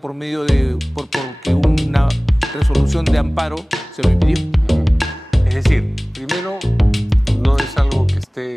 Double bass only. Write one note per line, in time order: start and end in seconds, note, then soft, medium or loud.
0.50 0.89 D#2 medium
1.47 1.61 F2 medium
1.64 1.75 D#3 medium
1.79 1.92 A#1 soft
1.96 2.22 A#1 medium
2.76 3.01 C#2 medium
3.08 3.47 D#2 medium
4.05 4.19 F2 medium
4.22 4.33 D#3 medium
4.69 4.94 D#2 medium
5.34 5.59 F#1 medium
5.66 6.05 G#1 medium
6.64 6.77 A#1 medium
6.80 6.92 G#2 medium
7.28 7.53 G#1 medium
7.93 8.23 F#1 medium